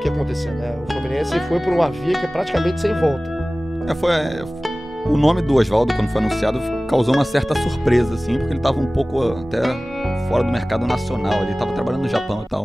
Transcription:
0.00 0.52 B4 medium
0.05 0.85 D2 medium
0.05 1.71 D3 soft
0.47 1.29 B3 soft
0.52 0.90 A4 medium
0.89 2.51 D2 medium
0.89 2.52 D4 soft
0.89 1.31 G#4 medium
1.30 2.12 B3 soft
1.30 2.11 F#4 medium
1.73 2.53 D3 soft
2.13 2.54 B3 soft
2.13 2.53 F#4 medium
2.55 3.35 E2 medium
2.55 3.37 E3 medium
2.55 4.71 E4 medium
2.96 3.79 B3 soft
3.38 5.02 E2 medium
3.38 4.21 E3 medium
3.81 4.63 B3 soft
4.22 5.03 E3 soft
4.65 5.05 B3 soft
4.65 5.90 A4 medium
5.05 5.85 A1 medium
5.05 5.45 A3 medium
5.47 5.87 A3 soft
5.88 7.51 A1 medium
5.88 6.29 A3 soft
5.88 6.32 F#4 medium
6.31 6.71 A3 soft
6.31 7.16 E4 medium
6.72 7.13 A3 soft
7.14 7.54 A3 soft
7.14 7.55 C#5 medium
7.55 8.34 E1 loud
7.55 8.37 E3 medium
7.55 9.69 G#4 medium
7.96 8.78 B3 soft
8.38 10.01 E1 medium
8.38 9.20 E3 medium
8.79 9.61 B3 soft
9.22 10.02 E3 medium
9.63 10.03 B3 soft
9.63 10.84 C#4 medium
10.04 10.84 F#1 loud
10.04 10.44 F#3 medium
10.46 10.86 F#3 soft
10.87 12.47 F#1 medium
10.87 11.28 F#3 soft
10.87 11.31 A4 medium
11.29 11.70 F#3 medium
11.29 12.15 G#4 medium
11.71 12.10 F#3 soft
12.12 12.47 F#3 soft
12.12 12.26 F#4 medium

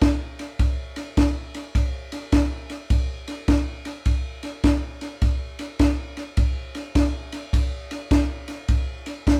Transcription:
0.01 kick medium
0.01 snare loud
0.01 ride medium
0.39 snare soft
0.39 ride medium
0.59 kick medium
0.59 snare soft
0.59 ride medium
0.96 snare soft
0.96 ride medium
1.17 kick medium
1.17 snare medium
1.17 ride medium
1.54 snare soft
1.54 ride medium
1.75 kick medium
1.75 snare soft
1.75 ride medium
2.12 snare soft
2.12 ride medium
2.32 kick medium
2.32 snare loud
2.32 ride medium
2.70 snare soft
2.70 ride medium
2.90 kick medium
2.90 snare soft
2.90 ride medium
3.28 snare soft
3.28 ride medium
3.48 kick medium
3.48 snare loud
3.48 ride medium
3.85 snare soft
3.85 ride medium
4.06 kick medium
4.06 snare soft
4.06 ride medium
4.43 snare soft
4.43 ride medium
4.64 kick medium
4.64 snare loud
4.64 ride medium
5.01 snare soft
5.01 ride medium
5.22 kick medium
5.22 snare soft
5.22 ride medium
5.59 snare soft
5.59 ride medium
5.79 kick medium
5.79 snare loud
5.79 ride medium
6.17 snare soft
6.17 ride medium
6.37 kick medium
6.37 snare soft
6.37 ride medium
6.75 snare soft
6.75 ride medium
6.95 kick medium
6.95 snare medium
6.95 ride medium
7.32 snare soft
7.32 ride medium
7.53 kick medium
7.53 snare soft
7.53 ride medium
7.91 snare soft
7.91 ride medium
8.11 kick medium
8.11 snare loud
8.11 ride medium
8.48 snare soft
8.48 ride medium
8.68 kick medium
8.68 snare soft
8.68 ride medium
9.06 snare soft
9.06 ride medium
9.27 kick medium
9.27 snare medium
9.27 ride medium

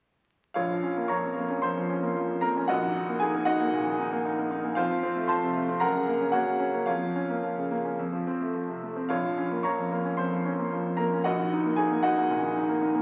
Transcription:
0.54 1.60 A#1 soft
0.54 1.06 F4 soft
0.54 1.06 C#5 soft
0.54 1.09 F5 medium
0.70 0.91 F3 soft
0.83 1.05 C#4 soft
0.97 1.18 A#3 soft
1.08 1.31 F3 soft
1.08 1.59 C#5 soft
1.08 1.59 A#5 soft
1.08 1.62 C#6 medium
1.24 1.45 F2 soft
1.37 1.58 A#3 soft
1.50 1.71 C#4 soft
1.62 1.85 F2 soft
1.62 2.39 C5 soft
1.62 2.42 C6 medium
1.77 1.98 F3 soft
1.89 2.11 C#4 soft
2.03 2.24 A#3 soft
2.17 2.38 F3 soft
2.30 2.51 F2 soft
2.41 2.64 A#3 soft
2.41 2.67 A#4 soft
2.41 2.69 A#5 medium
2.57 2.70 C#4 soft
2.68 3.70 A#1 medium
2.68 3.18 F#4 soft
2.68 3.17 D#5 soft
2.68 3.20 F#5 medium
2.82 3.03 D#3 soft
2.96 3.16 D#4 soft
3.09 3.29 A#3 soft
3.20 3.42 D#4 soft
3.20 3.45 G#4 soft
3.20 3.46 G#5 medium
3.34 3.55 A#3 soft
3.45 3.68 D#4 soft
3.45 4.72 F#4 soft
3.45 4.72 D#5 medium
3.45 4.76 F#5 medium
3.60 3.81 A#3 soft
3.73 3.94 A#2 soft
3.86 4.07 D#3 soft
3.99 4.20 D#4 soft
4.12 4.33 A#3 soft
4.25 4.46 D#4 soft
4.38 4.59 A#3 soft
4.51 4.72 D#4 soft
4.64 4.77 A#3 soft
4.75 5.79 F2 medium
4.75 5.26 F4 medium
4.75 5.25 C5 medium
4.75 5.28 F5 medium
4.90 5.11 F3 soft
5.03 5.24 C4 soft
5.16 5.37 A3 soft
5.27 5.50 F3 soft
5.27 5.78 C5 medium
5.27 5.78 A5 medium
5.27 5.81 C6 medium
5.43 5.64 C3 soft
5.55 5.76 A3 soft
5.69 5.82 C4 soft
5.80 6.85 F#2 medium
5.80 6.30 A#4 medium
5.80 6.30 F#5 soft
5.80 6.33 A#5 medium
5.95 6.15 C#3 soft
6.08 6.28 A#3 soft
6.21 6.42 C#4 soft
6.32 6.55 A#3 soft
6.32 6.84 F#4 soft
6.32 6.84 C#5 soft
6.32 6.87 F#5 medium
6.47 6.69 C#3 soft
6.59 6.82 C#4 soft
6.74 6.88 A#3 soft
6.86 7.96 F2 soft
6.86 8.51 F4 soft
6.86 8.51 C#5 soft
6.86 8.54 F5 medium
7.01 7.24 F3 soft
7.16 7.38 C#4 soft
7.29 7.52 A#3 soft
7.43 7.66 F3 soft
7.57 7.79 C#3 soft
7.71 7.94 A#3 soft
7.85 7.99 C#4 soft
7.99 9.08 F2 soft
8.13 8.36 F3 soft
8.27 8.50 C4 soft
8.41 8.64 A3 soft
8.54 8.77 F3 soft
8.69 8.92 C3 soft
8.83 9.05 A3 soft
8.96 9.11 C4 soft
9.09 10.15 A#1 soft
9.09 9.61 F4 soft
9.09 9.61 C#5 soft
9.09 9.64 F5 medium
9.24 9.46 F3 soft
9.38 9.60 C#4 soft
9.51 9.73 A#3 soft
9.63 9.87 F3 soft
9.63 10.15 C#5 soft
9.63 10.15 A#5 soft
9.63 10.18 C#6 medium
9.79 10.00 F2 soft
9.92 10.13 A#3 soft
10.05 10.27 C#4 soft
10.17 10.40 F2 soft
10.17 10.95 C5 soft
10.17 10.98 C6 medium
10.32 10.54 F3 soft
10.46 10.67 C#4 soft
10.59 10.80 A#3 soft
10.72 10.94 F3 soft
10.86 11.07 F2 soft
10.97 11.20 A#3 soft
10.97 11.23 A#4 soft
10.97 11.24 A#5 medium
11.13 11.26 C#4 soft
11.24 12.27 A#1 medium
11.24 11.74 F#4 soft
11.24 11.74 D#5 soft
11.24 11.77 F#5 medium
11.39 11.60 D#3 soft
11.53 11.73 D#4 soft
11.65 11.86 A#3 soft
11.76 11.99 D#4 soft
11.76 12.02 G#4 soft
11.76 12.03 G#5 medium
11.91 12.12 A#3 soft
12.03 12.25 D#4 soft
12.03 13.02 F#4 medium
12.03 13.02 D#5 medium
12.03 13.02 F#5 medium
12.17 12.38 A#3 soft
12.30 12.51 A#2 soft
12.43 12.63 D#3 soft
12.56 12.76 D#4 soft
12.69 12.89 A#3 soft
12.82 13.02 D#4 soft
12.95 13.02 A#3 soft

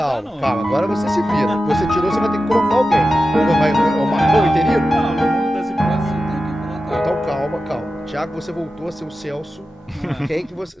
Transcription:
0.43 0.86 G#2 soft
0.43 0.65 C#6 medium
0.64 1.08 B5 medium
0.88 1.27 G#3 soft
0.88 1.27 D#4 soft
0.88 1.27 G#4 soft
1.07 1.29 A#5 medium
1.29 1.68 G#3 soft
1.29 1.69 D#4 soft
1.29 1.69 G#4 soft
1.29 1.71 B5 medium
1.70 2.11 E2 medium
1.70 1.91 G#5 medium
1.89 2.10 D#6 medium
2.10 2.48 G#3 soft
2.10 2.49 C#4 soft
2.10 2.49 G#4 soft
2.10 2.51 C#6 medium
2.51 2.89 G#3 soft
2.51 2.89 C#4 soft
2.51 2.90 G#4 soft
2.51 2.72 B5 medium
2.71 2.92 A#5 medium
2.92 3.32 D#2 medium
2.92 3.12 G#5 medium
3.11 3.54 A#5 medium
3.33 3.73 G#3 soft
3.33 3.73 C#4 soft
3.33 3.73 A#4 medium
3.53 3.76 G#5 medium
3.74 4.17 G#3 medium
3.74 4.17 C#4 soft
3.74 4.17 A#4 medium
3.74 4.20 A#5 medium
4.19 4.66 D#2 medium
4.19 4.27 G5 medium
4.28 4.36 G#5 medium
4.34 4.92 G5 medium
4.67 5.16 A#3 medium
4.67 5.17 C#4 soft
4.67 5.17 A#4 medium
4.91 5.19 G#5 medium
5.18 5.75 A#3 soft
5.18 5.75 C#4 soft
5.18 5.75 A#4 medium
5.18 5.78 G5 medium
5.78 8.83 G#1 medium
5.78 8.83 D#2 medium
5.78 8.81 G#5 medium
6.91 9.94 G#4 soft
6.91 9.96 B4 soft
6.91 9.97 D#5 soft

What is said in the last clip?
Calma, não. calma. Agora você se vira. Você tirou, você vai ter que colocar alguém. Ou vai, vai é o É, Marcão não. interino? Não, no mundo das hipóteses eu tenho quem colocar. Então calma, calma. Thiago, você voltou a ser o Celso. Ah. Quem que você.